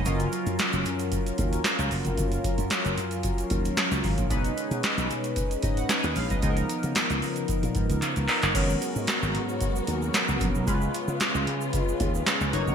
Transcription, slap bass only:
\new Staff \with { instrumentName = "Slap bass" } { \clef bass \time 4/4 \key fis \major \tempo 4 = 113 fis,,8 r16 fis,16 r16 fis,,16 fis,8. r16 dis,8 r16 cis,16 fis,,16 eis,,16 | fis,,8 r16 fis,16 r16 fis,,16 fis,8. r16 dis,8 r16 cis,16 gis,,16 ais,,16 | b,,8 r16 b,16 r16 b,,16 b,8. r16 gis,8 r16 dis,16 ais,,16 b,,16 | cis,8 r16 cis16 r16 cis,16 cis8 r16 ais,16 gis,16 cis,16 cis16 cis,16 r16 fis,,16 |
gis,,8 r16 gis,16 r16 gis,,16 gis,8. r16 dis,8 r16 cis,16 ais,,16 b,,16 | cis,8 r16 cis16 r16 cis,16 cis8. r16 dis,8 r16 cis,16 fis,,16 eis,,16 | }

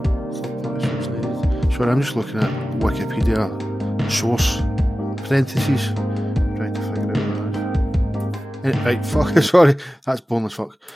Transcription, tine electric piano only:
\new Staff \with { instrumentName = "Tine electric piano" } { \time 4/4 \key aes \lydian \tempo 4 = 76 <c bes ees' g' d''>8. <c bes ees' bes' d''>8. <c bes ees' g' d''>8. <c bes d' ees' g'>16 r8 <c bes ees' g' d''>8 <c bes ees' bes'>8 | <aes, bes c' ees' g'>8. <aes, aes bes c' ees'>8. <aes, bes c' ees' g''>8. <aes, bes c' ees' g'>16 r8 <aes, bes c' ees' g''>8 <aes, aes bes c' ees'>8 | <aes, bes c' ees' g''>8. <aes, aes bes c' ees'>8. <aes, bes c' ees' g''>8. <aes, bes c' ees' g'>16 r8 <aes, bes c' ees' g''>8 <aes, aes bes c' ees'>8 | }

